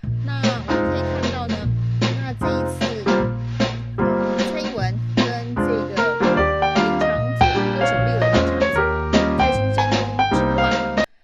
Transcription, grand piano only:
0.68 1.19 G#3 medium
0.68 1.19 C4 soft
0.68 1.20 D#4 medium
0.68 1.20 F4 medium
2.41 2.64 G#3 soft
2.41 2.65 C4 soft
2.41 2.65 D#4 soft
2.41 2.66 F4 soft
3.06 3.19 G3 medium
3.06 3.19 A#3 medium
3.06 3.19 C4 medium
3.06 3.20 F4 medium
3.98 4.59 G3 soft
3.98 4.59 A#3 soft
3.98 4.60 C4 soft
3.98 4.60 F4 medium
5.56 5.80 G#3 soft
5.56 5.80 C4 soft
5.56 5.81 D4 soft
5.56 5.81 F4 soft
5.98 6.24 A#4 medium
6.20 6.34 D#2 medium
6.20 6.34 G3 medium
6.20 6.34 A#3 medium
6.20 6.35 D4 medium
6.20 6.35 F4 medium
6.20 6.32 C5 medium
6.34 6.37 C5 medium
6.34 6.63 D5 medium
6.39 7.13 G4 medium
6.62 6.75 G5 medium
6.75 6.99 G3 soft
6.75 6.99 A#3 soft
6.75 6.99 D4 soft
6.75 7.00 F4 medium
6.75 7.02 F5 medium
7.01 7.42 D#5 medium
7.41 7.78 G5 loud
7.55 7.78 G3 soft
7.55 7.78 A#3 soft
7.55 7.79 D4 soft
7.55 7.79 G4 soft
7.81 8.57 C#5 medium
7.81 8.18 F5 medium
8.22 8.62 D#5 medium
8.32 8.56 G#3 medium
8.32 8.57 C4 medium
8.32 8.57 C#4 soft
8.32 8.57 F4 medium
8.61 8.75 C#5 medium
8.76 9.50 G4 medium
8.76 9.15 A#4 medium
9.13 9.36 G3 medium
9.13 9.36 A#3 soft
9.13 9.37 C#4 soft
9.13 9.37 F4 medium
9.13 9.40 D#5 medium
9.40 10.15 C5 medium
9.40 9.76 G5 loud
9.78 10.15 G#5 medium
10.19 10.55 G5 medium
10.31 10.91 G3 medium
10.31 10.92 A#3 soft
10.31 10.92 C4 soft
10.31 10.92 D#4 medium
10.58 10.98 F5 medium
10.98 11.03 D#5 medium

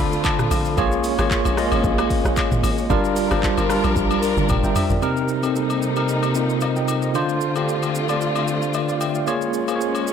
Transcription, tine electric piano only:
0.00 0.80 D3 loud
0.00 0.80 D4 loud
0.00 0.78 F4 loud
0.00 0.79 A4 loud
0.00 0.79 C5 loud
0.00 0.23 B5 medium
0.25 0.49 A5 medium
0.51 0.76 F5 medium
0.77 1.10 A#3 loud
0.77 1.10 F4 loud
0.77 1.10 G#4 loud
0.77 1.10 C#5 loud
1.18 1.50 A#3 medium
1.18 1.50 F4 medium
1.18 1.50 G#4 medium
1.18 1.51 C#5 medium
1.57 2.43 A#3 loud
1.57 2.43 F4 medium
1.57 2.43 G#4 medium
1.57 2.43 D#5 loud
2.90 3.22 G3 loud
2.90 3.22 D4 loud
2.90 3.23 F4 loud
2.90 3.23 A#4 loud
3.31 3.62 G3 medium
3.31 3.63 D4 medium
3.31 3.63 F4 medium
3.31 3.63 C5 loud
3.69 4.55 G3 medium
3.69 4.55 D4 medium
3.69 4.55 F4 medium
3.69 4.50 A#4 loud
4.50 4.63 G5 medium
4.50 4.63 A#5 medium
4.64 4.75 E5 medium
4.64 4.75 G5 medium
4.76 4.90 C5 medium
4.76 4.90 E5 medium
4.91 5.02 A#4 medium
4.91 5.16 D5 medium
5.02 5.34 C3 loud
5.02 5.35 C4 loud
5.02 5.35 D#4 loud
5.02 5.35 A#4 loud
5.43 5.85 C3 medium
5.43 5.85 C4 medium
5.43 5.85 D#4 medium
5.43 5.85 A4 medium
5.96 6.28 C3 medium
5.96 6.28 C4 medium
5.96 6.28 D#4 medium
5.96 6.28 A#4 medium
6.35 7.00 C3 medium
6.35 7.00 C4 medium
6.35 7.00 D#4 medium
6.35 7.00 F4 medium
6.62 6.76 C5 medium
6.62 6.75 D#5 medium
6.76 7.02 D#5 medium
6.76 7.02 G5 medium
7.03 7.14 C5 medium
7.03 7.28 D#5 medium
7.14 7.47 D3 loud
7.14 7.47 D4 loud
7.14 7.47 F4 loud
7.14 7.48 C5 loud
7.56 7.97 D3 medium
7.56 7.97 D4 medium
7.56 7.98 F4 medium
7.56 7.98 G4 medium
8.09 8.40 D3 medium
8.09 8.40 D4 medium
8.09 8.41 F4 medium
8.09 8.41 D5 medium
8.74 8.88 B4 medium
8.74 8.88 D5 medium
8.89 9.00 D5 medium
8.89 9.00 F5 medium
9.00 9.15 E5 medium
9.00 9.14 G5 medium
9.16 9.41 D5 medium
9.16 9.41 F5 medium
9.27 9.59 A#3 loud
9.27 9.60 F4 loud
9.27 9.60 G#4 loud
9.27 9.60 C#5 loud
9.68 10.10 A#3 medium
9.68 10.10 F4 medium
9.68 10.10 G#4 medium
9.68 9.74 C5 medium
9.76 10.12 C#5 medium

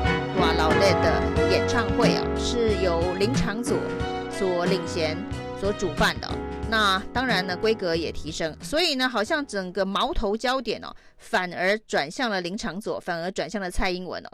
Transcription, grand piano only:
0.00 0.36 F#3 medium
0.00 0.37 B3 medium
0.00 0.37 C#4 medium
0.00 0.38 D#4 medium
0.00 0.39 G#4 loud
0.36 0.68 F#3 medium
0.36 0.70 B3 medium
0.36 0.69 C#4 medium
0.36 0.71 D#4 medium
0.36 0.71 G#4 loud
0.69 1.25 F#3 loud
0.69 1.25 A#3 medium
0.69 1.25 C#4 medium
0.69 1.26 E4 medium
0.69 1.26 G#4 loud
1.35 1.86 F#3 medium
1.35 1.87 A#3 medium
1.35 1.87 C#4 medium
1.35 1.87 E4 medium
1.35 1.88 A#4 medium
2.02 2.99 F#3 medium
2.02 2.99 A#3 medium
2.02 2.99 C#4 medium
2.02 3.00 E4 medium
2.02 3.00 G#4 medium
3.66 4.47 F#3 medium
3.66 4.48 B3 medium
3.66 4.48 C#4 medium
3.66 4.48 D#4 medium
3.66 3.75 G#4 medium
3.74 4.52 A#4 medium
4.64 5.62 F#3 medium
4.64 5.62 B3 medium
4.64 5.62 C#4 medium
4.64 5.63 D#4 medium
4.64 5.63 B4 medium
6.29 7.10 F#3 medium
6.29 7.11 B3 medium
6.29 7.11 C#4 medium
6.29 7.11 D#4 medium
6.29 7.12 G#4 medium
7.27 8.25 F#3 medium
7.27 8.25 B3 medium
7.27 8.26 C#4 medium
7.27 8.26 D#4 medium
7.27 8.26 G#4 medium
9.25 9.76 F#3 medium
9.25 9.77 B3 medium
9.25 9.77 C#4 medium
9.25 9.77 D#4 medium
9.25 9.78 G#4 medium
9.92 10.89 F#3 medium
9.92 10.25 B3 medium
9.92 10.25 C#4 medium
9.92 10.25 D#4 medium
9.92 10.26 F#4 medium
10.44 10.57 B3 medium
10.44 10.57 G#4 medium
10.58 10.76 C#5 medium
10.76 10.90 F#4 medium
10.76 10.88 D#5 medium
10.90 11.08 C#5 medium
10.90 11.21 D#5 medium
11.10 11.41 D#4 medium
11.10 11.41 B4 medium
11.22 11.78 G3 medium
11.22 11.31 A#3 medium
11.22 11.78 D4 medium
11.22 11.79 F4 medium
11.22 11.79 A4 medium
11.22 11.41 G5 medium
11.29 11.81 B3 medium
11.42 11.86 A5 medium

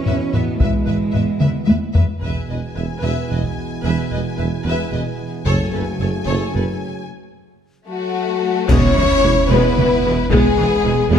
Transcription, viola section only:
0.07 0.15 B4 soft
0.34 0.42 B4 soft
0.62 0.70 B4 soft
0.86 0.94 B4 soft
1.13 1.21 B4 soft
1.41 1.49 B4 soft
1.68 1.76 B4 soft
1.94 2.02 B4 soft
2.22 2.47 B4 soft
2.50 2.58 B4 soft
2.75 2.83 B4 soft
3.01 3.27 B4 soft
3.30 3.38 B4 soft
3.83 4.09 B4 soft
4.11 4.19 B4 soft
4.37 4.45 B4 soft
4.64 4.90 B4 soft
4.92 5.00 B4 soft
5.47 5.71 A4 medium
5.73 5.81 A4 soft
6.01 6.09 A4 soft
6.27 6.52 A4 soft
6.54 6.62 A4 soft
8.69 8.95 G#3 medium
8.69 8.95 B3 medium
8.96 9.05 E3 medium
9.23 9.31 E3 medium
9.23 9.31 G#3 medium
9.51 9.76 G#3 medium
9.51 9.76 B3 medium
9.78 9.87 E3 medium
10.05 10.13 E3 medium
10.05 10.13 G#3 medium
10.31 10.56 G#3 medium
10.31 10.56 B3 medium
10.57 10.66 E3 medium
10.84 10.92 E3 medium
10.84 10.92 G#3 medium
11.11 11.18 G#3 medium
11.11 11.18 B3 medium

